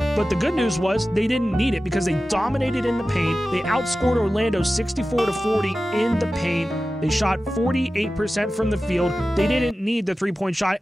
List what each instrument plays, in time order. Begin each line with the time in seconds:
Already playing: grand piano D4 D5 D6
0.00 double bass D2, tenor saxophone D4
0.18 grand piano A3 A4 A5, tenor saxophone C4
0.57 grand piano F#3 F#4 F#5
0.95 double bass A1, grand piano A3 A4 A5
1.34 grand piano C4 C5 C6
1.52 double bass C#2, grand piano F#4 F#5 F#6
1.91 grand piano F3 F4 F5
2.11 tenor saxophone D#4
2.30 grand piano G#3 G#4 G#5
2.49 double bass G#1
2.61 tenor saxophone E4
2.68 grand piano F4 F5 F6, tenor saxophone F4
2.86 grand piano A#3 A#4 A#5
2.99 tenor saxophone G4
3.06 double bass G1, tenor saxophone G#4
3.26 grand piano B3 B4 B5
3.46 tenor saxophone G4
3.64 grand piano F3 F4 F5, tenor saxophone F4
4.01 double bass D#2, grand piano B3 B4 B5
4.40 grand piano D#4 D#5 D#6
4.58 double bass C2, grand piano F4 F5 F6
4.97 grand piano D#3 D#4 D#5
5.18 tenor saxophone G4
5.35 grand piano G3 G4 G5
5.54 double bass G2
5.74 grand piano D#4 D#5 D#6, tenor saxophone F4
5.93 grand piano A#3 A#4 A#5
6.12 double bass F2, tenor saxophone D#4
6.31 grand piano A3 A4 A5, tenor saxophone C#4
6.70 grand piano D#3 D#4 D#5
7.08 double bass C#2, grand piano A3 A4 A5
7.46 grand piano C#4 C#5 C#6
7.65 double bass F2, grand piano D#4 D#5 D#6
8.04 grand piano E3 E4 E5
8.42 grand piano A3 A4 C5
8.61 double bass C2, grand piano A3 A4 C5
8.82 tenor saxophone D4
9.00 grand piano A3 A4 C5, tenor saxophone F4
9.18 double bass C2, tenor saxophone E4
9.38 grand piano D#3 D#4 D#5, tenor saxophone D4
9.58 tenor saxophone D#4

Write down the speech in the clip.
But the good news was they didn't need it because they dominated in the paint. They outscored Orlando 64 to 40 in the paint. They shot 48% from the field. They didn't need the three point shot.